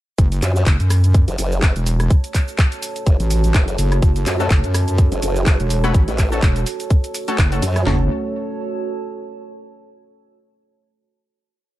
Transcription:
0.18 wobble bass F#1, analog synth pad A3 C#4 F#4 C#5, ambient pad F#4, kick, closed hi-hat, shaker
0.32 closed hi-hat, shaker
0.38 ambient pad A4, open hi-hat
0.42 wobble bass F#2, clap, shaker
0.56 shaker
0.66 wobble bass F#1, kick, clap, closed hi-hat, shaker
0.80 wobble bass F#2, ambient pad C#5, closed hi-hat, shaker
0.90 cross-stick, open hi-hat, shaker
1.04 ambient pad A5, closed hi-hat, shaker
1.14 kick, closed hi-hat, shaker
1.28 wobble bass F#1, closed hi-hat, shaker
1.38 wobble bass F#1, open hi-hat, shaker
1.52 shaker
1.62 kick, clap, closed hi-hat, shaker
1.76 wobble bass E1, closed hi-hat, shaker
1.86 open hi-hat, shaker
2.00 cross-stick, closed hi-hat, shaker
2.10 kick, closed hi-hat, shaker
2.24 closed hi-hat, shaker
2.34 kick, clap, open hi-hat, shaker
2.48 shaker
2.58 kick, clap, closed hi-hat, shaker
2.72 closed hi-hat, shaker
2.82 open hi-hat, shaker
2.96 closed hi-hat, shaker
3.06 wobble bass F#1, kick, closed hi-hat, shaker
3.20 wobble bass A1, closed hi-hat, shaker
3.30 open hi-hat, shaker
3.44 closed hi-hat, shaker
3.54 wobble bass F#1, kick, clap, closed hi-hat, shaker
3.68 closed hi-hat, shaker
3.78 wobble bass F#1, open hi-hat, shaker
3.92 cross-stick, closed hi-hat, shaker
4.02 wobble bass F#1, kick, closed hi-hat, shaker
4.16 closed hi-hat, shaker
4.26 wobble bass F#2, clap, open hi-hat, shaker
4.40 synth stab A3 C#4 F#4 A4, shaker
4.50 wobble bass F#1, kick, clap, closed hi-hat, shaker
4.64 wobble bass F#2, closed hi-hat, shaker
4.74 cross-stick, open hi-hat, shaker
4.88 closed hi-hat, shaker
4.98 kick, closed hi-hat, shaker
5.12 wobble bass F#1, closed hi-hat, shaker
5.22 wobble bass F#1, open hi-hat, shaker
5.36 shaker
5.46 kick, clap, closed hi-hat, shaker
5.60 wobble bass E1, closed hi-hat, shaker
5.70 open hi-hat, shaker
5.84 synth stab A3 C#4 F#4 B4, cross-stick, closed hi-hat, shaker
5.94 wobble bass A1, kick, closed hi-hat, shaker
6.08 wobble bass A1, closed hi-hat, shaker
6.18 kick, clap, open hi-hat, shaker
6.32 synth stab A3 C#4 F#4 A4, shaker
6.42 wobble bass E1, kick, clap, closed hi-hat, shaker
6.56 closed hi-hat, shaker
6.66 open hi-hat, shaker
6.80 closed hi-hat, shaker
6.90 kick, closed hi-hat, shaker
7.04 closed hi-hat, shaker
7.14 open hi-hat, shaker
7.28 synth stab A3 C#4 F#4 A4, closed hi-hat, shaker
7.38 wobble bass F#1, kick, clap, closed hi-hat, shaker
7.52 synth stab A3 C#4 F#4 A4, closed hi-hat, shaker
7.62 wobble bass F#2, open hi-hat, shaker
7.76 cross-stick, closed hi-hat, shaker
7.86 wobble bass F#1, synth stab A3 C#4 F#4 A4, analog synth pad A3 C#4 F#4 C#5, ambient pad F#4, snare, clap, floor tom
7.95 ambient pad A4
8.02 ambient pad C#5
8.08 ambient pad A5

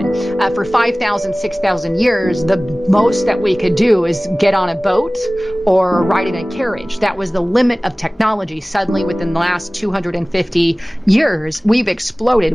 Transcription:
0.00 felt piano G3 B3
0.04 felt piano E4, vibraphone B4
0.10 felt piano A4
0.62 vibraphone A4
0.78 vibraphone B4
1.15 vibraphone D5
1.88 vibraphone B4
2.23 felt piano G3 B3 E4
2.28 felt piano F#4
2.95 felt piano G3 B3
2.99 felt piano D4 F#4, vibraphone B4
3.05 felt piano A4
3.58 vibraphone A4
3.74 vibraphone B4
4.12 vibraphone D5
4.86 vibraphone B4
5.23 vibraphone A4
5.92 felt piano G3 B3
5.99 felt piano E4 A4
8.88 felt piano G3 D4
8.95 felt piano E4 B4
11.15 felt piano E4 A4
11.37 felt piano F#4 B4
11.53 felt piano A4 D5
11.73 felt piano B4 E5

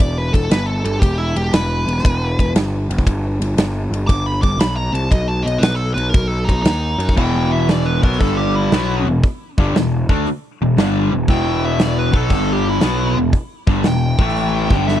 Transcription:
0.00 picked electric bass E1, lead electric guitar D5, kick, ride
0.18 lead electric guitar B4
0.33 picked electric bass E1, lead electric guitar A4, kick, ride
0.51 picked electric bass G1, lead electric guitar B4, snare, ride
0.66 lead electric guitar A4
0.84 picked electric bass G1, lead electric guitar A4, ride
0.99 picked electric bass E1, lead electric guitar G4, kick, ride
1.18 lead electric guitar E4
1.36 picked electric bass E1, lead electric guitar G4, ride
1.53 picked electric bass E1, lead electric guitar B4, snare, ride
1.87 picked electric bass E1, ride
1.98 snare
2.04 picked electric bass E1, kick, ride
2.39 picked electric bass E1, kick, ride
2.55 picked electric bass G1, snare, ride
2.89 picked electric bass F#1, ride
2.98 kick
3.06 picked electric bass G1, kick, ride
3.41 picked electric bass G1, ride
3.57 picked electric bass G1, snare, ride
3.91 picked electric bass G1, ride
4.07 picked electric bass G1, lead electric guitar D6, kick, ride
4.26 lead electric guitar B5
4.42 picked electric bass G1, lead electric guitar D6, kick, ride
4.58 picked electric bass B1, lead electric guitar B5, snare, ride
4.76 lead electric guitar A#5
4.93 picked electric bass C2, lead electric guitar A5, ride
5.11 picked electric bass B1, lead electric guitar D#5, kick, ride
5.28 lead electric guitar A5
5.43 picked electric bass B1, lead electric guitar D#5
5.47 ride
5.59 picked electric bass B1, lead electric guitar B4, ride
5.63 snare
5.76 lead electric guitar A4
5.94 picked electric bass B1, lead electric guitar B4, ride
6.09 lead electric guitar A#4
6.14 picked electric bass B1, kick, ride
6.28 lead electric guitar A4
6.45 lead electric guitar D#4
6.49 picked electric bass B1, kick, ride
6.62 picked electric bass D#2, lead electric guitar D#4, snare, ride
6.98 picked electric bass F#2, ride
7.09 kick
7.17 picked electric bass E1, overdriven electric guitar E2 B2 E3, lead electric guitar G5, kick, crash
7.52 lead electric guitar E5
7.69 lead electric guitar D5, snare, open hi-hat
7.85 lead electric guitar B4
8.02 picked electric bass B1, overdriven electric guitar B2 F#3 B3, lead electric guitar A#4, kick
8.12 snare
8.19 picked electric bass G1, overdriven electric guitar G2 D3 G3, lead electric guitar A4, kick, open hi-hat
8.37 lead electric guitar G4
8.55 lead electric guitar E4
8.72 picked electric bass B1, overdriven electric guitar B2 F#3 B3, snare, open hi-hat
9.04 picked electric bass E1, overdriven electric guitar E2 B2
9.24 kick, open hi-hat
9.58 picked electric bass G1, overdriven electric guitar G2 D3 G3, kick
9.74 picked electric bass E1, overdriven electric guitar E2 B2, snare, open hi-hat
10.09 picked electric bass D2, overdriven electric guitar D3 A3 D4, kick
10.26 muted picked electric bass stroke, muted overdriven electric guitar stroke, open hi-hat
10.61 picked electric bass E1, overdriven electric guitar E2 B2
10.78 picked electric bass G1, overdriven electric guitar G2 D3 G3, snare, open hi-hat
11.12 picked electric bass E1, overdriven electric guitar E2 B2
11.28 picked electric bass E1, overdriven electric guitar E2 B2 E3, lead electric guitar G5, kick, open hi-hat
11.65 lead electric guitar E5
11.79 lead electric guitar D5, snare, open hi-hat
11.99 lead electric guitar B4
12.12 picked electric bass B1, overdriven electric guitar B2 F#3 B3, lead electric guitar A4, kick
12.30 picked electric bass G1, overdriven electric guitar G2 D3 G3, kick, open hi-hat
12.34 lead electric guitar A4
12.52 lead electric guitar G4
12.69 lead electric guitar E4
12.81 picked electric bass B1, overdriven electric guitar B2 F#3 B3, snare, open hi-hat
13.15 picked electric bass E1, overdriven electric guitar E2 B2
13.33 kick, open hi-hat
13.67 picked electric bass G1, overdriven electric guitar G2 D3 G3, kick
13.84 picked electric bass E1, overdriven electric guitar E2 B2, lead electric guitar G5, snare, open hi-hat
14.19 picked electric bass A1, overdriven electric guitar A2 E3 A3, kick
14.28 snare
14.36 open hi-hat
14.70 picked electric bass G1, overdriven electric guitar G2 D3 G3, kick
14.88 lead electric guitar E5, snare

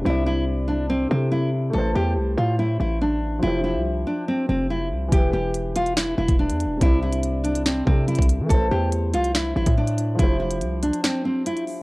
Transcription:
0.01 808-style bass C2, grand piano C3 C4
0.06 nylon-string guitar E4, grand piano E4 D5
0.26 nylon-string guitar E4
0.68 nylon-string guitar D4
0.90 nylon-string guitar C4
1.09 grand piano C3 C4 E4, 808-style bass C3, nylon-string guitar C4
1.13 grand piano A4
1.32 nylon-string guitar E4
1.70 grand piano A3 E4, nylon-string guitar A4
1.74 808-style bass A1, grand piano B4
1.78 grand piano C5
1.95 808-style bass E2, nylon-string guitar G4
2.16 808-style bass C2
2.38 808-style bass A2, nylon-string guitar F4
2.59 nylon-string guitar E4
2.80 808-style bass A1, nylon-string guitar E4
3.02 nylon-string guitar D4
3.39 grand piano F3 F4, nylon-string guitar E4
3.43 808-style bass F1, grand piano G4
3.47 grand piano C5
3.64 nylon-string guitar E4
3.75 808-style bass C2
4.07 nylon-string guitar D4
4.28 nylon-string guitar C4
4.49 808-style bass F1, nylon-string guitar C4
4.70 nylon-string guitar E4
4.91 808-style bass C2
5.08 808-style bass E1, grand piano E3 E4, kick, closed hi-hat
5.12 nylon-string guitar G4, grand piano G4
5.17 grand piano B4
5.33 808-style bass E1, nylon-string guitar G4
5.54 closed hi-hat
5.76 nylon-string guitar F4, closed hi-hat
5.86 closed hi-hat
5.97 nylon-string guitar E4, snare
6.18 808-style bass E1, nylon-string guitar E4
6.28 808-style bass E1, kick, closed hi-hat
6.39 nylon-string guitar D4
6.50 808-style bass E2, closed hi-hat
6.60 closed hi-hat
6.65 808-style bass E1
6.77 808-style bass C2, grand piano C3 C4, kick, closed hi-hat
6.82 nylon-string guitar E4, grand piano E4 D5
7.02 nylon-string guitar E4
7.13 closed hi-hat
7.23 closed hi-hat
7.44 nylon-string guitar D4, closed hi-hat
7.55 closed hi-hat
7.66 nylon-string guitar C4, snare
7.85 grand piano C3 C4 E4, 808-style bass C3, nylon-string guitar C4, kick
7.89 grand piano A4
8.08 nylon-string guitar E4, closed hi-hat
8.15 808-style bass C2, kick, closed hi-hat
8.22 closed hi-hat
8.29 closed hi-hat
8.40 808-style bass E3
8.46 grand piano A3 E4, nylon-string guitar A4
8.50 808-style bass A1, grand piano B4 C5, kick, closed hi-hat
8.71 808-style bass E2, nylon-string guitar G4
8.92 closed hi-hat
9.14 808-style bass C2, nylon-string guitar F4, closed hi-hat
9.24 closed hi-hat
9.35 nylon-string guitar E4, snare
9.56 808-style bass A1, nylon-string guitar E4
9.66 808-style bass A2, kick, closed hi-hat
9.78 nylon-string guitar D4
9.88 closed hi-hat
9.98 closed hi-hat
10.15 grand piano F3 F4, nylon-string guitar E4
10.19 808-style bass F1, grand piano G4, kick, closed hi-hat
10.23 grand piano C5
10.40 nylon-string guitar E4
10.51 closed hi-hat
10.61 808-style bass C2, closed hi-hat
10.83 nylon-string guitar D4, closed hi-hat
10.93 closed hi-hat
11.04 nylon-string guitar C4, snare
11.25 nylon-string guitar C4
11.46 nylon-string guitar E4, closed hi-hat
11.57 closed hi-hat
11.67 open hi-hat

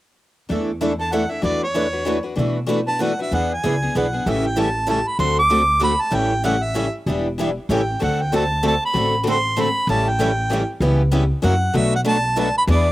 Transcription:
0.49 upright bass E2, steel-string acoustic guitar E3 A3 D4 E4 A4
0.81 steel-string acoustic guitar E3 A3 D4 E4 A4
0.99 steel-string acoustic guitar D4 E4 A4, harmonica A5
1.12 steel-string acoustic guitar E3 A3 D4 E4 A4, harmonica F#5
1.30 steel-string acoustic guitar D4 E4 A4, harmonica E5
1.42 upright bass E2, steel-string acoustic guitar E3 A3 D4 F#4 B4, harmonica D5
1.63 harmonica C#5
1.74 steel-string acoustic guitar E3 A3 D4 F#4 B4
1.93 steel-string acoustic guitar D4 F#4 B4
2.05 steel-string acoustic guitar E3 A3 D4 F#4 B4
2.23 steel-string acoustic guitar D4 F#4 B4
2.36 upright bass B2, steel-string acoustic guitar E3 A3 D4 F#4 B4
2.66 steel-string acoustic guitar E3 A3 D4 F#4 B4
2.87 steel-string acoustic guitar D4 F#4 B4, harmonica A5
3.01 steel-string acoustic guitar E3 A3 D4 F#4 B4, harmonica F#5
3.19 steel-string acoustic guitar D4 F#4 B4, harmonica E5
3.31 upright bass E2, steel-string acoustic guitar E3 B3 D4 G#4 B4, harmonica F#5
3.53 harmonica G#5
3.63 upright bass C#2, steel-string acoustic guitar E3 B3 D4 G#4 B4
3.82 steel-string acoustic guitar B3 D4 G#4
3.95 upright bass B1, steel-string acoustic guitar E3 B3 D4 G#4 B4, harmonica F#5
4.13 steel-string acoustic guitar B3 D4 G#4
4.26 upright bass A1, steel-string acoustic guitar C#3 E3 G3 A3 C#4 E4 G4 A4, harmonica E5
4.46 harmonica G5
4.56 steel-string acoustic guitar C#3 E3 G3 A3 C#4 E4 G4 A4, harmonica A5
4.87 steel-string acoustic guitar C#3 E3 G3 A3 C#4 E4 G4 A4, harmonica A5
5.07 harmonica B5
5.19 upright bass D2, steel-string acoustic guitar D3 A3 C4 F#4 A4, harmonica C6
5.39 harmonica D6
5.50 steel-string acoustic guitar D3 A3 C4 F#4 A4
5.81 steel-string acoustic guitar D3 A3 C4 F#4 A4, harmonica B5
6.01 harmonica A5
6.11 upright bass A1, steel-string acoustic guitar C#3 E3 G3 A3 C#4 E4 G4 A4, harmonica G5
6.44 steel-string acoustic guitar C#3 E3 G3 A3 C#4 E4 G4 A4, harmonica F#5
6.63 harmonica E5
6.74 steel-string acoustic guitar C#3 E3 G3 A3 C#4 E4 G4 A4
7.06 upright bass E1, steel-string acoustic guitar E3 G3 B3 D4 E4 G4 B4
7.38 steel-string acoustic guitar E3 G3 B3 D4 E4 G4 B4
7.69 upright bass A1, steel-string acoustic guitar C#3 E3 G3 A3 C#4 E4 G4 A4, harmonica G5
7.99 upright bass D2, steel-string acoustic guitar D3 A3 C4 F#4 A4, harmonica F#5
8.21 harmonica G5
8.32 steel-string acoustic guitar D3 A3 C4 F#4 A4, harmonica A5
8.63 steel-string acoustic guitar D3 A3 C4 F#4 A4
8.68 harmonica A5
8.85 harmonica B5
8.93 upright bass A1, steel-string acoustic guitar D3 A3 C4 F#4 A4
9.23 steel-string acoustic guitar D3 A3 C4 F#4 A4
9.28 steel-string acoustic guitar F#4 A4, harmonica C6
9.56 steel-string acoustic guitar D3 A3 C4 F#4 A4
9.61 harmonica B5
9.87 upright bass A1, steel-string acoustic guitar C#3 E3 G3 A3 C#4 E4 G4 A4, harmonica A5
10.09 harmonica G5
10.19 steel-string acoustic guitar C#3 E3 G3 A3 C#4 E4 G4 A4
10.50 steel-string acoustic guitar C#3 E3 G3 A3 C#4 E4 G4 A4
10.80 upright bass C#2, steel-string acoustic guitar C#3 E3 G3 B3 C#4 E4 G4 B4
11.11 steel-string acoustic guitar C#3 E3 G3 B3 C#4 E4 G4 B4
11.42 upright bass F#2, steel-string acoustic guitar C#3 E3 F#3 A#3 C#4 E4 F#4 A#4, harmonica F#5
11.73 upright bass B1, steel-string acoustic guitar B2 F#3 A3 D4 F#4 B4, harmonica E5
11.95 harmonica F#5
12.05 steel-string acoustic guitar B2 F#3 A3 D4 F#4 B4, harmonica A5
12.37 steel-string acoustic guitar B2 F#3 A3 D4 F#4 B4, harmonica A5
12.58 harmonica B5
12.67 upright bass E2, steel-string acoustic guitar E3 B3 D4 G#4 B4, harmonica D5

